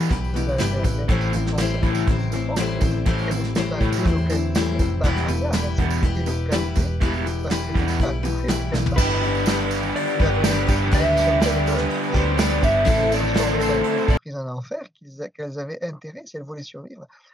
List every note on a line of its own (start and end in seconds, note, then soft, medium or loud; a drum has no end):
0.00 0.58 E3 medium
0.00 0.10 E4 medium
0.00 0.11 G4 medium
0.00 0.11 B4 medium
0.09 0.57 B1 medium
0.09 0.33 E2 medium
0.09 0.33 B2 medium
0.09 0.34 G3 medium
0.09 0.35 E4 medium
0.09 0.35 G4 medium
0.09 0.32 B4 medium
0.09 kick medium
0.09 closed hi-hat medium
0.24 tambourine soft
0.34 0.57 E2 medium
0.34 0.58 B2 medium
0.34 0.58 E4 soft
0.34 0.59 G4 medium
0.34 0.59 B4 medium
0.34 closed hi-hat medium
0.34 tambourine medium
0.49 tambourine soft
0.58 0.83 G1 medium
0.58 0.81 E2 medium
0.58 0.82 B2 medium
0.58 0.84 E3 loud
0.58 0.84 G3 medium
0.58 0.84 E4 medium
0.58 0.84 G4 medium
0.58 0.83 B4 medium
0.58 snare medium
0.58 closed hi-hat medium
0.58 tambourine medium
0.73 tambourine soft
0.84 1.06 A1 medium
0.84 1.06 E2 medium
0.84 1.07 B2 medium
0.84 1.10 E4 soft
0.84 1.10 G4 soft
0.84 1.09 B4 medium
0.84 kick medium
0.84 closed hi-hat medium
0.84 tambourine medium
1.08 1.32 A1 medium
1.08 1.32 A2 medium
1.08 1.34 A2 medium
1.08 1.32 E3 medium
1.08 1.34 E3 medium
1.08 1.34 G3 medium
1.08 1.32 A3 medium
1.08 1.35 C4 medium
1.08 1.35 E4 medium
1.08 1.33 C5 medium
1.08 kick loud
1.08 closed hi-hat medium
1.21 tambourine soft
1.33 1.81 A1 medium
1.33 1.56 A2 medium
1.33 1.56 E3 medium
1.33 1.60 E4 soft
1.33 1.59 C5 soft
1.33 closed hi-hat medium
1.33 tambourine medium
1.37 1.59 G3 soft
1.37 1.60 C4 soft
1.46 snare soft
1.58 1.80 A2 medium
1.58 2.09 A2 medium
1.58 1.81 E3 medium
1.58 2.59 E3 medium
1.58 2.07 G3 medium
1.58 2.08 C4 loud
1.58 2.10 E4 medium
1.58 2.09 C5 loud
1.58 snare medium
1.58 closed hi-hat medium
1.58 tambourine medium
1.83 2.06 A1 medium
1.83 2.06 A2 medium
1.83 2.06 E3 medium
1.83 2.07 A3 medium
1.83 kick medium
1.83 closed hi-hat medium
1.83 tambourine soft
1.95 tambourine medium
2.07 2.78 A1 medium
2.07 2.30 A2 medium
2.07 2.30 E3 medium
2.07 2.33 G3 medium
2.07 2.34 C4 medium
2.07 2.33 E4 medium
2.07 kick loud
2.07 closed hi-hat medium
2.12 2.32 C5 medium
2.19 tambourine soft
2.32 2.55 A2 medium
2.32 2.55 E3 medium
2.32 2.59 C4 medium
2.32 2.58 E4 medium
2.32 2.58 C5 medium
2.32 closed hi-hat medium
2.32 tambourine medium
2.36 2.58 G3 soft
2.56 2.80 A2 medium
2.56 2.83 A2 medium
2.56 2.80 E3 medium
2.56 2.83 E3 medium
2.56 2.83 G3 medium
2.56 2.82 C4 medium
2.56 2.80 C5 loud
2.56 snare loud
2.56 closed hi-hat medium
2.56 tambourine medium
2.60 2.81 E4 medium
2.81 3.05 A1 medium
2.81 3.04 A2 medium
2.81 3.04 E3 medium
2.81 3.06 G3 soft
2.81 3.06 C4 medium
2.81 3.07 E4 medium
2.81 3.06 C5 medium
2.81 kick medium
2.81 closed hi-hat medium
2.81 tambourine medium
3.06 3.77 A1 loud
3.06 3.30 A2 medium
3.06 3.31 A2 medium
3.06 3.31 E3 medium
3.06 3.30 E3 medium
3.06 3.32 G3 medium
3.06 3.30 A3 medium
3.06 3.31 C4 medium
3.06 3.31 E4 medium
3.06 3.30 C5 loud
3.06 kick loud
3.06 closed hi-hat medium
3.19 tambourine soft
3.31 3.54 A2 medium
3.31 3.54 E3 medium
3.31 3.56 G3 soft
3.31 3.57 C4 soft
3.31 3.57 E4 medium
3.31 3.56 C5 soft
3.31 closed hi-hat medium
3.31 tambourine medium
3.44 snare soft
3.55 3.78 A2 medium
3.55 4.06 A2 medium
3.55 3.79 E3 medium
3.55 4.55 E3 medium
3.55 4.05 G3 medium
3.55 4.06 C4 medium
3.55 4.08 E4 loud
3.55 4.07 C5 medium
3.55 snare medium
3.55 closed hi-hat medium
3.55 tambourine medium
3.80 4.04 A2 medium
3.80 4.04 E3 medium
3.80 4.04 A3 loud
3.80 kick medium
3.80 closed hi-hat medium
3.80 tambourine soft
3.93 tambourine medium
4.05 4.81 E2 loud
4.05 4.27 A2 medium
4.05 4.28 E3 medium
4.05 4.30 G3 medium
4.05 4.31 C4 medium
4.05 4.31 E4 medium
4.05 kick medium
4.05 closed hi-hat medium
4.10 4.29 C5 medium
4.18 tambourine soft
4.30 4.52 A2 medium
4.30 4.53 E3 medium
4.30 4.55 G3 soft
4.30 4.55 C4 medium
4.30 4.55 E4 medium
4.30 4.55 C5 medium
4.30 closed hi-hat medium
4.30 tambourine medium
4.55 4.80 A2 loud
4.55 4.77 A2 medium
4.55 4.80 E3 medium
4.55 4.78 E3 medium
4.55 4.80 G3 medium
4.55 4.80 C4 medium
4.55 4.79 E4 loud
4.55 4.78 C5 medium
4.55 snare medium
4.55 closed hi-hat medium
4.55 tambourine medium
4.79 5.03 F1 medium
4.79 5.02 A2 medium
4.79 5.02 E3 medium
4.79 5.03 G3 soft
4.79 5.04 C4 medium
4.79 5.04 E4 medium
4.79 5.04 C5 medium
4.79 kick medium
4.79 closed hi-hat medium
4.79 tambourine medium
5.03 5.27 E1 medium
5.03 5.28 E2 medium
5.03 5.27 B2 medium
5.03 5.28 E3 medium
5.03 5.29 G3 medium
5.03 5.29 E4 medium
5.03 5.29 G4 medium
5.03 5.27 B4 medium
5.03 kick loud
5.03 closed hi-hat medium
5.17 snare soft
5.17 tambourine soft
5.28 5.75 E1 medium
5.28 5.51 E2 medium
5.28 5.51 B2 medium
5.28 5.53 E4 soft
5.28 5.54 G4 soft
5.28 5.53 B4 medium
5.28 closed hi-hat medium
5.28 tambourine medium
5.53 5.75 E2 medium
5.53 5.76 B2 medium
5.53 6.03 E3 medium
5.53 6.02 G3 medium
5.53 6.02 E4 medium
5.53 6.04 G4 medium
5.53 6.05 B4 medium
5.53 snare medium
5.53 closed hi-hat medium
5.53 tambourine medium
5.78 6.01 E1 medium
5.78 6.01 E2 medium
5.78 6.01 B2 medium
5.78 6.02 E3 medium
5.78 kick medium
5.78 closed hi-hat medium
5.78 tambourine soft
5.90 tambourine medium
6.02 6.73 E1 medium
6.02 6.25 E2 medium
6.02 6.25 B2 medium
6.02 6.27 G3 medium
6.02 6.28 E4 medium
6.02 6.28 G4 medium
6.02 6.26 B4 medium
6.02 kick loud
6.02 closed hi-hat medium
6.15 tambourine soft
6.26 6.49 E2 medium
6.26 6.50 B2 medium
6.26 6.53 G4 soft
6.26 6.52 B4 medium
6.26 closed hi-hat medium
6.26 tambourine medium
6.31 6.53 E4 soft
6.51 6.74 E2 medium
6.51 6.74 B2 medium
6.51 6.77 E3 loud
6.51 6.77 G3 loud
6.51 6.78 E4 medium
6.51 6.76 G4 medium
6.51 6.75 B4 medium
6.51 snare loud
6.51 closed hi-hat medium
6.51 tambourine medium
6.76 7.00 E1 medium
6.76 6.98 E2 medium
6.76 6.99 B2 medium
6.76 7.01 E4 soft
6.76 7.02 G4 medium
6.76 7.01 B4 medium
6.76 kick medium
6.76 closed hi-hat medium
6.76 tambourine medium
7.01 7.71 E1 medium
7.01 7.24 E2 medium
7.01 7.25 B2 medium
7.01 7.26 E3 medium
7.01 7.25 E3 medium
7.01 7.26 G3 medium
7.01 7.26 E4 medium
7.01 7.26 G4 medium
7.01 7.25 B4 medium
7.01 kick loud
7.01 closed hi-hat medium
7.01 tambourine soft
7.14 tambourine soft
7.26 7.48 E2 medium
7.26 7.48 B2 medium
7.26 7.50 E4 soft
7.26 7.50 G4 soft
7.26 7.50 B4 soft
7.26 closed hi-hat medium
7.26 tambourine medium
7.39 tambourine soft
7.50 7.73 E2 medium
7.50 7.73 B2 medium
7.50 7.99 E3 medium
7.50 7.99 G3 medium
7.50 8.00 E4 medium
7.50 8.00 G4 medium
7.50 8.00 B4 medium
7.50 snare medium
7.50 closed hi-hat medium
7.50 tambourine medium
7.64 tambourine soft
7.75 7.98 E2 medium
7.75 7.98 B2 medium
7.75 7.98 E3 medium
7.75 kick medium
7.75 closed hi-hat medium
7.75 tambourine soft
7.88 snare soft
7.88 tambourine medium
7.99 8.69 B1 medium
7.99 8.21 E2 medium
7.99 8.22 B2 medium
7.99 8.24 G3 medium
7.99 8.25 E4 medium
7.99 8.24 G4 medium
7.99 8.22 B4 medium
7.99 kick medium
7.99 closed hi-hat medium
7.99 tambourine soft
8.23 8.46 E2 medium
8.23 8.46 B2 medium
8.23 8.49 E4 soft
8.23 8.49 G4 medium
8.23 8.48 B4 medium
8.23 closed hi-hat medium
8.23 tambourine medium
8.38 tambourine soft
8.48 8.70 E2 medium
8.48 8.71 B2 medium
8.48 8.73 E3 medium
8.48 8.73 G3 medium
8.48 8.74 E4 medium
8.48 8.74 G4 medium
8.48 8.72 B4 medium
8.48 snare loud
8.48 closed hi-hat medium
8.48 tambourine medium
8.73 8.96 B1 medium
8.73 8.95 E2 medium
8.73 8.95 B2 medium
8.73 8.99 G4 soft
8.73 8.98 B4 medium
8.73 snare medium
8.73 tambourine medium
8.77 8.98 E4 soft
8.86 floor tom medium
8.86 tambourine soft
8.96 9.91 G1 medium
8.96 9.45 G2 medium
8.96 9.45 D3 medium
8.96 9.24 G3 medium
8.96 9.22 G3 medium
8.96 9.23 B3 loud
8.96 9.22 D4 medium
8.96 9.23 D4 medium
8.96 9.22 G4 loud
8.96 12.85 G4 medium
8.96 9.23 G4 medium
8.96 9.66 B4 loud
8.96 kick loud
8.96 crash loud
8.96 tambourine medium
9.00 12.85 D4 medium
9.00 12.85 B4 medium
9.00 9.22 B4 medium
9.22 9.46 G3 medium
9.22 9.47 B3 medium
9.22 9.47 D4 medium
9.22 9.47 G4 medium
9.22 9.48 G4 soft
9.22 9.47 B4 medium
9.22 open hi-hat medium
9.26 9.47 D4 soft
9.35 tambourine soft
9.46 10.44 G2 medium
9.46 10.44 D3 medium
9.46 10.20 G3 loud
9.46 10.20 G3 medium
9.46 10.20 B3 medium
9.46 10.19 D4 loud
9.46 10.21 D4 medium
9.46 10.18 G4 loud
9.46 10.19 G4 medium
9.46 snare medium
9.46 open hi-hat medium
9.46 tambourine loud
9.51 10.18 B4 medium
9.71 open hi-hat medium
9.71 tambourine medium
9.83 tambourine soft
9.96 10.94 D5 medium
9.96 open hi-hat medium
10.07 tambourine soft
10.19 10.66 G1 medium
10.19 10.43 G3 medium
10.19 10.43 B3 medium
10.19 10.44 D4 medium
10.19 10.44 D4 soft
10.19 10.44 G4 medium
10.19 10.45 G4 medium
10.19 10.44 B4 medium
10.19 kick medium
10.19 open hi-hat medium
10.19 tambourine soft
10.44 10.68 G3 medium
10.44 10.69 G3 medium
10.44 10.69 B3 medium
10.44 10.69 D4 medium
10.44 10.68 D4 medium
10.44 10.68 G4 medium
10.44 10.65 B4 medium
10.44 snare loud
10.44 open hi-hat medium
10.44 tambourine loud
10.67 10.91 G1 medium
10.67 10.93 B3 medium
10.67 10.93 D4 medium
10.67 10.91 D4 soft
10.67 10.93 G4 medium
10.67 10.91 G4 medium
10.67 10.92 B4 medium
10.67 kick medium
10.67 open hi-hat medium
10.67 tambourine medium
10.71 10.93 G3 medium
10.91 11.86 D2 loud
10.91 11.39 G2 medium
10.91 11.39 D3 loud
10.91 11.16 G3 medium
10.91 11.17 G3 loud
10.91 11.17 B3 medium
10.91 11.17 D4 medium
10.91 11.16 D4 loud
10.91 11.17 G4 medium
10.91 11.15 G4 medium
10.91 11.15 B4 medium
10.91 11.39 E5 loud
10.91 kick loud
10.91 open hi-hat medium
10.91 tambourine medium
11.06 tambourine soft
11.16 11.39 G3 medium
11.16 11.40 B3 medium
11.16 11.40 D4 medium
11.16 11.41 D4 soft
11.16 11.41 G4 medium
11.16 11.41 G4 soft
11.16 11.41 B4 soft
11.16 open hi-hat medium
11.16 tambourine medium
11.40 12.38 G2 loud
11.40 12.38 D3 medium
11.40 12.14 G3 medium
11.40 12.13 B3 medium
11.40 12.12 D4 medium
11.40 12.15 D4 medium
11.40 12.12 G4 loud
11.40 12.15 G4 medium
11.40 12.13 B4 medium
11.40 11.67 D5 loud
11.40 snare loud
11.40 open hi-hat medium
11.40 tambourine loud
11.65 12.17 B4 loud
11.65 open hi-hat medium
11.65 tambourine medium
11.78 snare soft
11.90 open hi-hat medium
12.03 tambourine soft
12.13 12.60 D2 medium
12.13 12.36 G3 medium
12.13 12.37 B3 medium
12.13 12.38 D4 medium
12.13 12.38 G4 medium
12.13 12.39 G4 medium
12.13 12.39 B4 medium
12.13 kick medium
12.13 open hi-hat medium
12.13 tambourine soft
12.17 12.38 D4 soft
12.17 12.39 C5 loud
12.37 12.63 G3 medium
12.37 12.62 G3 medium
12.37 12.62 B3 medium
12.37 12.63 D4 medium
12.37 12.62 D4 medium
12.37 12.61 G4 medium
12.37 12.60 B4 medium
12.37 12.62 D5 medium
12.37 snare loud
12.37 open hi-hat medium
12.37 tambourine loud
12.61 12.86 G1 loud
12.61 12.86 G3 medium
12.61 12.86 B3 medium
12.61 12.86 D4 medium
12.61 12.86 D4 soft
12.61 12.85 G4 medium
12.61 12.86 G4 medium
12.61 12.86 B4 medium
12.61 13.14 E5 loud
12.61 kick medium
12.61 open hi-hat medium
12.61 tambourine medium
12.85 13.81 A1 loud
12.85 13.10 A2 medium
12.85 13.34 A2 medium
12.85 13.11 E3 medium
12.85 13.34 E3 loud
12.85 13.11 A3 medium
12.85 13.11 C4 medium
12.85 13.13 C4 medium
12.85 13.11 E4 medium
12.85 14.17 E4 medium
12.85 13.11 E4 loud
12.85 13.09 A4 medium
12.85 14.17 A4 medium
12.85 14.17 C5 medium
12.85 kick loud
12.85 open hi-hat medium
12.85 tambourine medium
12.89 13.11 A4 loud
12.99 tambourine soft
13.10 13.33 A3 soft
13.10 13.35 C4 soft
13.10 13.36 C4 medium
13.10 13.36 E4 medium
13.10 13.35 A4 medium
13.10 13.36 A4 medium
13.10 13.62 D5 loud
13.10 open hi-hat medium
13.10 tambourine medium
13.25 tambourine soft
13.34 14.17 A2 medium
13.34 14.17 E3 medium
13.34 14.08 A3 medium
13.34 14.09 C4 medium
13.34 14.09 C4 loud
13.34 14.08 E4 loud
13.34 14.08 E4 medium
13.34 14.07 A4 medium
13.34 snare medium
13.34 open hi-hat medium
13.34 tambourine medium
13.60 14.11 C5 loud
13.60 open hi-hat medium
13.60 tambourine medium
13.84 open hi-hat medium
13.98 tambourine soft
14.08 14.17 A1 medium
14.08 14.17 A3 soft
14.08 14.17 C4 medium
14.08 14.17 E4 medium
14.08 14.17 A4 medium
14.08 14.17 A4 soft
14.08 14.17 D5 loud
14.08 kick medium
14.08 open hi-hat medium
14.08 tambourine soft